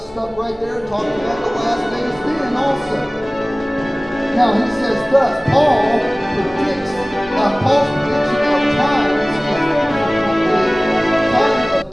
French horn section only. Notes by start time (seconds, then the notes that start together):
0.99 D4
1.17 C#4
1.37 B3
1.55 A3
1.74 F#3
1.91 E3
2.10 F#3
2.38 G3
2.46 A3
2.65 F#3
2.83 B3
3.03 A3
3.21 C#4
5.45 E4
5.64 D4
5.82 C#4
6.02 B3
6.22 G3
6.37 F#3
6.57 G3
6.86 A3
6.93 B3
7.13 G3
7.31 C#4
7.51 B3
7.69 D4
9.17 E4
9.38 D4
9.54 E4
9.71 D4
9.88 C#4
10.09 E4
10.27 E4
10.46 F#4
11.01 E4
11.19 E4
11.39 A4
11.56 F#4
11.76 E4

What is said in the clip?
stuck right there and talked about the last days then also. Now he says thus, Paul predicts, uh, Paul's prediction of times is difficult, is time of